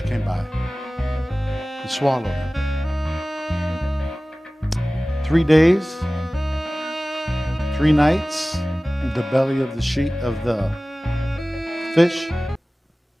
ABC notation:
X:1
M:4/4
L:1/16
Q:"Swing 16ths" 1/4=96
K:Db
V:1 name="Overdriven electric guitar"
[B,EGc] z2 [B,EGc] [B,EGc] z [B,EGe] z2 [B,EGc] z2 [B,EGe] z [B,EGe] z | [_CEFd] z2 [CEFd] z2 [CEFe] z2 [CEFd] z4 [CEFd] [CEFd] | [_CEFd]2 z4 [CEFd] z3 [CEFe] z3 [CEFd] z | [_CEFd]2 z4 [CEFd] z3 [CEFd] z [CEFd] z2 [CEFd] |
[B,_FAd]2 z4 [B,FAd] z3 [B,FAe] z3 [B,FAd] z |]
V:2 name="Tenor saxophone"
z2 _C6 =C6 C2 | D2 E12 z2 | _C8 E8 | E8 D6 z2 |
D8 _F6 G A |]
V:3 name="Fingered electric bass" clef=bass
A,,,3 _C,, z2 =C,,2 A,,,2 z4 G,,,2 | D,,3 E,, z2 F,,2 D,,2 z3 A,,, B,,, _C,, | D,,3 E,, z2 F,,2 D,,2 z4 _C,, C,, | D,,3 E,, z2 F,,2 D,,2 z4 _C,, F,,, |
G,,,3 A,,, z2 B,,,2 G,,,2 z4 _F,,, F,,, |]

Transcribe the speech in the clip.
came by and swallowed him. Three days, three nights, the belly of the sheet of the fish.